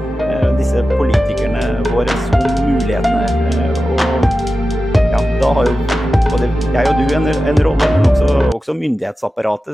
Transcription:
Already playing: A1 D#3 A3 C4 G4 A4 C5
0.19 D#5
0.42 C2 D5
0.90 C5
1.14 G1 F3 A#3 G4 A4 D5 F5, kick, closed hi-hat
1.38 closed hi-hat
1.62 closed hi-hat
1.85 cross-stick, closed hi-hat
2.09 clap, closed hi-hat
2.33 G1 F5, kick, closed hi-hat
2.41 closed hi-hat
2.45 cross-stick, closed hi-hat
2.57 closed hi-hat
2.80 closed hi-hat
3.04 F5, closed hi-hat
3.28 D2, closed hi-hat
3.52 closed hi-hat
3.75 closed hi-hat
4.00 clap, closed hi-hat
4.23 G1 G5, kick, closed hi-hat
4.31 closed hi-hat
4.39 closed hi-hat
4.47 closed hi-hat
4.71 closed hi-hat
4.95 A1 D#3 A3 C4 G4 C5 D#5, kick, closed hi-hat
5.18 closed hi-hat
5.42 closed hi-hat
5.66 cross-stick, closed hi-hat
5.90 clap, closed hi-hat
6.13 A1 G5, kick, closed hi-hat
6.22 closed hi-hat
6.26 cross-stick, closed hi-hat
6.38 closed hi-hat
6.61 closed hi-hat
6.85 F4 G5, closed hi-hat
7.09 closed hi-hat
7.33 closed hi-hat
7.56 A1, kick, closed hi-hat
7.81 D#5, clap, closed hi-hat
7.92 A2
8.04 C2 D5, kick, closed hi-hat
8.28 closed hi-hat
8.40 cross-stick

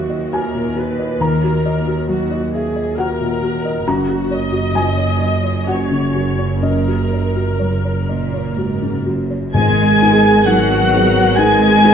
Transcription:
Already playing: D#2 F#3 F#4 D#5 E5 F#5
0.10 D#5
0.33 F#4 A#4 G#5
0.55 A#2
0.77 F#4 B4
0.99 D#5
1.21 D#2 A#4 A#5
1.44 F#4
1.65 D#5
1.87 F#4
2.09 F#3 F#4
2.31 D#5
2.53 G#4 E5
2.76 D#5
2.98 F#4 A#4 F#5
3.21 A#2
3.43 F#4
3.65 D#5
3.87 F#1 F#2 F#4 A#5
4.09 F#4
4.31 C#5 D#5
4.52 F#4
4.75 F#3 G#5
4.97 C#5
5.20 D#5
5.44 C#5
5.67 F#4 C#5 F#5
5.91 C#3
6.15 F#4
6.39 C#5
6.62 F#2 A#4 D#5
6.88 F#4
7.13 C#5
7.36 F#4
7.59 F#2 F#3 C#5
7.85 C#5
8.08 A#2 D#5
8.34 C#5
8.58 G#2 F#4
8.82 C#3
9.06 F#2 F#4
9.30 C#5
9.53 G#1 G#2 G#3 B3 G#4 A#4 G#5 G#6
10.02 B3 D#4 G#4
10.46 F#3 B3 D#4 F#4 G#4 F#5 F#6
10.93 B3 D#4 G#4
11.36 G#3 B3 D#4 G#4 G#5 G#6
11.84 B3 D#4 G#4

